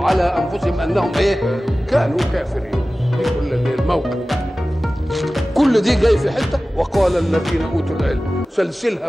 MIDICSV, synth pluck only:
0, 0, Header, 1, 2, 480
1, 0, Start_track
1, 0, Tempo, 526316
1, 571, Time_signature, 4, 2, 24, 8
1, 7703, End_track
2, 0, Start_track
2, 0, Title_t, "Synth pluck"
2, 0, Program_c, 0, 84
2, 0, Note_on_c, 0, 78, 106
2, 333, Note_on_c, 0, 77, 99
2, 345, Note_off_c, 0, 78, 0
2, 441, Note_off_c, 0, 77, 0
2, 572, Note_on_c, 0, 74, 102
2, 680, Note_off_c, 0, 74, 0
2, 814, Note_on_c, 0, 74, 94
2, 1036, Note_off_c, 0, 74, 0
2, 1053, Note_on_c, 0, 74, 91
2, 1294, Note_on_c, 0, 70, 81
2, 1299, Note_off_c, 0, 74, 0
2, 1739, Note_off_c, 0, 70, 0
2, 2908, Note_on_c, 0, 71, 65
2, 2971, Note_off_c, 0, 71, 0
2, 2971, Note_on_c, 0, 70, 89
2, 3453, Note_on_c, 0, 73, 101
2, 3466, Note_off_c, 0, 70, 0
2, 3675, Note_off_c, 0, 73, 0
2, 3691, Note_on_c, 0, 75, 100
2, 3914, Note_off_c, 0, 75, 0
2, 3930, Note_on_c, 0, 78, 103
2, 4411, Note_on_c, 0, 70, 102
2, 4425, Note_off_c, 0, 78, 0
2, 4637, Note_off_c, 0, 70, 0
2, 4648, Note_on_c, 0, 70, 93
2, 4888, Note_on_c, 0, 73, 93
2, 4897, Note_off_c, 0, 70, 0
2, 5371, Note_on_c, 0, 75, 88
2, 5384, Note_off_c, 0, 73, 0
2, 5817, Note_off_c, 0, 75, 0
2, 7703, End_track
0, 0, End_of_file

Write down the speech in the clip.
على أنفسهم أنهم إيه؟ كانوا كافرين. دي كل الموقف بقى. كل دي جاي في حتة. وقال الذين أوتوا العلم سلسلها